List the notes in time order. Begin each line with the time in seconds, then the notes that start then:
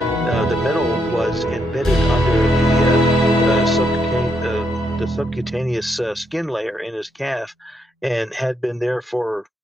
Already playing: B2 D#3 B3 D#4 F#4 B4 B5
0.07 B1 B2 B3 F#4 F#5
0.14 E3
0.18 B3
0.23 E4
0.28 E1 E2 E3 E4 G#4 B4 B5
0.32 G#3 E4 G#4 E5
0.44 E2 G#3
0.56 E1 E2 G#3 B3
0.68 E2 G#3
0.80 E1 E2 G#3 E4
0.93 E2 G#3
1.05 E1 E2 G#3 B3 B4
1.19 E2 G#3
1.31 E1 E2 G#3 E4 A4
1.45 E2 G#3
1.58 E1 E2 G#3 B3 G#4
1.84 E1 E2 E3 G#3 E4 G#4 B4 E5 B5, concert bass drum, crash
1.93 B3
2.00 E4
2.07 G#4
2.14 E5